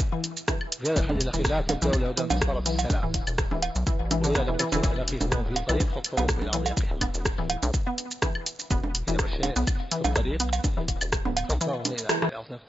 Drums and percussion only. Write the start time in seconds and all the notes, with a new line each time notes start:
0.24 closed hi-hat, shaker
0.37 shaker
0.48 kick, cross-stick, low bongo, shaker
0.61 high woodblock
0.72 closed hi-hat, shaker
0.85 shaker
0.96 kick, shaker
1.09 low bongo
1.21 closed hi-hat, shaker
1.33 shaker
1.45 kick, cross-stick, shaker
1.69 closed hi-hat, cowbell, low bongo
1.82 shaker
1.93 kick, high woodblock, shaker
2.17 closed hi-hat, shaker
2.30 cowbell, low bongo, shaker
2.42 kick, cross-stick, shaker
2.66 closed hi-hat, shaker
2.79 cowbell, shaker
2.90 kick, low bongo, shaker
3.14 kick, closed hi-hat, shaker
3.27 high woodblock, shaker
3.38 kick, cross-stick, shaker
3.51 low bongo
3.62 closed hi-hat, cowbell
3.75 shaker
3.87 kick, shaker
4.11 closed hi-hat, low bongo, shaker
4.24 shaker
4.35 kick, cross-stick, shaker
4.59 closed hi-hat, high woodblock, shaker
4.72 low bongo, shaker
4.83 kick, shaker
5.08 closed hi-hat, shaker
5.21 low bongo, shaker
5.32 kick, cross-stick, shaker
5.56 closed hi-hat, cowbell
5.69 high woodblock, shaker
5.80 kick, low bongo, shaker
6.04 closed hi-hat, shaker
6.17 cowbell, shaker
6.29 kick, cross-stick, shaker
6.42 low bongo
6.53 closed hi-hat, shaker
6.66 cowbell, shaker
6.77 kick, shaker
7.01 kick, closed hi-hat, low bongo, high woodblock, shaker
7.14 shaker
7.25 kick, cross-stick, shaker
7.50 closed hi-hat, cowbell
7.63 low bongo, shaker
7.74 kick, shaker
7.98 closed hi-hat, shaker
8.11 shaker
8.22 kick, cross-stick, low bongo, shaker
8.35 high woodblock
8.46 closed hi-hat, shaker
8.59 shaker
8.71 kick, shaker
8.84 low bongo
8.95 closed hi-hat, shaker
9.08 shaker
9.19 kick, cross-stick, shaker
9.43 closed hi-hat, cowbell, low bongo
9.56 shaker
9.67 kick, high woodblock, shaker
9.91 closed hi-hat, shaker
10.04 cowbell, low bongo, shaker
10.16 kick, cross-stick, shaker
10.40 closed hi-hat, shaker
10.53 cowbell, shaker
10.64 kick, low bongo, shaker
10.88 kick, closed hi-hat, shaker
11.01 high woodblock, shaker
11.12 kick, cross-stick, shaker
11.25 low bongo
11.37 closed hi-hat, cowbell, shaker
11.50 shaker
11.61 shaker
11.85 closed hi-hat, low bongo, shaker
11.98 shaker
12.09 cross-stick, shaker
12.22 cross-stick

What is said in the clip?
في هذا الحديث الأخير لا تبدأوا اليهود والنصارى بالسلام. وإذا لقيتموهم في طريق فاضطروهم إلى أضيقه إذا مشيت في الطريق تضطر إلى